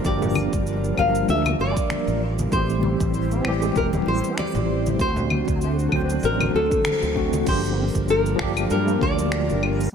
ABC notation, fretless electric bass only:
X:1
M:4/4
L:1/16
Q:"Swing 16ths" 1/4=97
K:Gdor
V:1 name="Fretless electric bass" clef=bass
G,,,3 G,,,3 G,,,2 D,,2 G,,, z2 A,,,3 | A,,,3 A,,,3 A,,,2 E,,,2 A,,, z2 A,,,3 | D,,3 D,,3 D,,2 A,,,2 D,, z2 D,,3 | G,,,3 G,,,3 G,,,2 G,,2 D,,3 G,,,3 |]